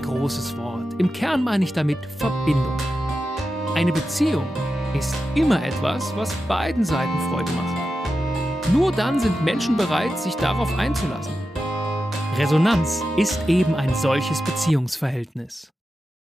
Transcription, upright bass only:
0.00 0.46 G1 medium
2.21 3.09 C2 loud
3.38 3.82 G2 loud
3.97 4.41 G2 medium
4.55 5.43 C2 medium
5.71 6.30 G2 loud
6.30 6.74 D#2 medium
6.88 7.77 F2 loud
8.05 8.49 C2 loud
8.64 9.08 C2 medium
9.22 10.10 F2 medium
10.39 10.98 C2 medium
10.97 11.41 G2 medium
11.55 12.43 G#2 loud
12.72 13.16 D#2 loud
13.31 13.74 D#2 medium
13.89 14.70 G#2 loud

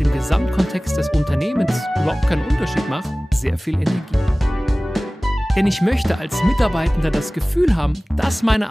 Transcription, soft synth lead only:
0.88 1.04 C#5 medium
1.02 1.59 D5 medium
1.57 1.69 E5 medium
1.70 2.13 F#5 loud
2.12 2.26 G#5 loud
2.25 3.33 A5 loud
5.23 5.39 B5 loud
5.37 5.52 A5 loud
5.50 6.05 G5 medium
6.33 6.83 B5 loud

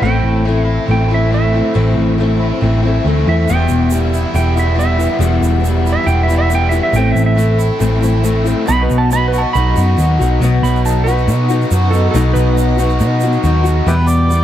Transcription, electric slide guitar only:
0.03 0.64 G5 medium
0.64 0.86 F5 medium
0.91 1.11 G5 medium
1.14 1.33 E5 medium
1.34 2.17 E5 medium
3.29 3.49 E5 medium
3.50 4.08 G5 medium
4.08 4.33 F5 medium
4.35 4.56 G5 medium
4.59 4.78 E5 medium
4.79 5.62 E5 medium
5.92 6.07 E5 loud
6.07 6.21 G5 loud
6.23 6.37 E5 medium
6.38 6.51 E5 loud
6.55 6.67 G5 medium
6.69 6.81 E5 medium
6.83 6.96 E5 loud
6.96 7.09 G5 loud
7.12 7.24 E5 medium
7.26 7.67 E5 loud
8.68 8.82 B5 loud
8.83 8.96 B4 medium
8.98 9.11 A5 medium
9.13 9.26 B5 loud
9.28 9.41 B4 medium
9.38 9.53 A5 medium
9.53 10.38 B5 loud
10.63 10.84 B5 medium
10.86 11.06 A5 medium
11.04 11.89 B4 medium
11.91 12.10 A4 medium
12.11 12.33 A4 medium
12.33 13.18 B4 loud

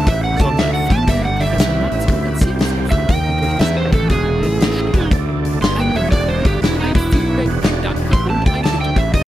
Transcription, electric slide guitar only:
0.08 0.23 E5 medium
0.24 0.40 F#5 medium
0.41 0.57 A5 loud
0.59 0.73 E5 medium
0.74 0.90 F#5 medium
0.92 1.08 A5 loud
1.09 1.25 E5 medium
1.25 1.41 F#5 medium
1.41 2.39 E5 medium
2.91 3.08 E5 medium
3.10 3.59 G5 loud
3.60 3.76 E5 medium
3.77 3.93 C5 medium
3.94 4.10 A4 loud
4.11 5.08 G#4 medium
5.62 5.78 C6 loud
5.80 5.95 G5 medium
5.96 6.11 E5 medium
6.11 6.28 D5 medium
6.28 6.45 C5 medium
6.46 6.62 G4 loud
6.64 6.79 E4 medium
6.80 6.95 D#4 medium
6.96 7.45 E4 loud
8.13 8.30 C6 loud
8.30 8.47 A5 medium
8.47 8.64 G5 medium
8.64 8.80 A5 medium
8.81 8.97 G5 medium
8.98 9.14 E5 medium
9.15 9.23 D#5 loud

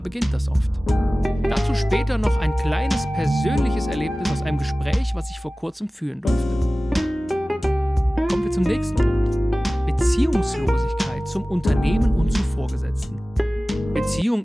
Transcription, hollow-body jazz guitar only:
1.25 1.30 G4 medium
1.45 1.81 G#4 loud
1.81 1.92 G4 loud
1.93 2.02 A#4 medium
2.26 5.58 A#4 loud
6.92 6.96 D4 medium
6.97 7.31 D#4 medium
7.31 7.49 G4 medium
7.50 7.55 G#4 medium
7.64 8.17 G4 medium
8.18 8.65 F4 medium
8.66 8.99 D#4 medium
9.00 9.53 F4 medium
9.53 10.01 G4 loud
10.01 10.35 F4 medium
10.35 10.54 G4 loud
10.54 10.68 G#4 medium
10.68 11.65 A#4 medium
13.40 13.96 G#4 loud
13.96 14.22 C5 medium

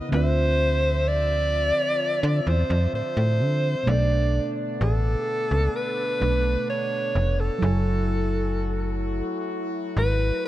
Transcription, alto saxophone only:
0.14 1.09 C5 loud
1.08 2.50 D5 loud
2.48 2.94 C5 medium
2.95 3.90 C5 medium
3.89 4.55 D5 loud
4.83 5.78 A4 medium
5.76 6.69 B4 loud
6.70 7.42 C#5 loud
7.40 9.27 A4 medium
9.98 10.41 B4 loud

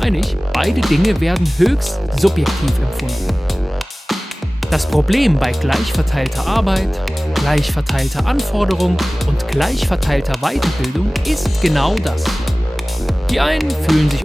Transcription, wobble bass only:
0.00 0.53 F#1 loud
0.55 0.94 D#2 loud
0.95 1.14 G#1 loud
1.66 2.05 G#1 loud
2.07 2.16 G#1 medium
2.18 2.57 D#2 loud
2.59 3.18 A#1 medium
3.20 3.79 F#1 loud
4.63 4.91 D#2 loud
4.92 5.32 G#1 medium
5.33 5.43 G#1 loud
5.44 5.83 D#2 loud
5.85 6.45 A#1 loud
6.46 7.06 F#1 loud
7.08 7.47 D#2 loud
7.48 7.67 G#1 loud
8.19 8.58 G#1 loud
8.60 8.69 G#1 loud
8.71 9.10 D#2 loud
9.12 9.71 A#1 loud
9.73 10.32 F#1 loud
10.55 10.83 B1 loud
11.05 11.44 F#1 loud
11.45 11.85 G#1 loud
11.86 11.96 G#1 loud
11.97 12.36 D#2 loud
12.38 12.98 A#1 loud
12.99 13.59 F#1 loud
13.61 14.00 D#2 loud
14.02 14.20 G#1 loud

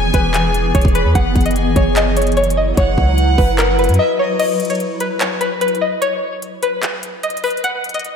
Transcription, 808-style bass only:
0.00 0.11 E1 loud
0.14 0.72 E1 loud
0.75 0.84 E1 loud
0.85 1.07 E1 loud
1.05 1.15 E2 loud
1.15 1.35 F#1 loud
1.36 1.74 F#1 loud
1.76 2.73 F#1 loud
2.77 2.97 F#1 loud
2.98 3.37 C#2 loud
3.38 3.90 F#1 loud
3.89 3.99 F#2 loud

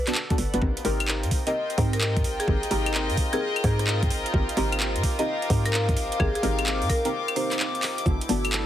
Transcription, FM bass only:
0.38 0.52 G1 medium
0.54 0.61 G1 medium
0.62 0.75 G#1 loud
0.85 1.25 G#1 loud
1.23 1.30 G#2 loud
1.78 2.26 G#2 loud
2.24 2.38 G#1 loud
2.48 2.61 G#1 loud
2.71 3.11 G#1 loud
3.10 3.17 G#2 loud
3.64 4.12 G#2 loud
4.10 4.24 G#1 loud
4.34 4.47 G#1 loud
4.57 4.97 G#1 loud
4.96 5.03 G#2 loud
5.50 5.98 G#2 loud
5.97 6.10 G#1 loud
6.20 6.33 G#1 loud
6.43 6.83 G#1 loud
6.82 6.89 G#2 loud
8.06 8.19 G1 loud
8.29 8.65 G1 loud

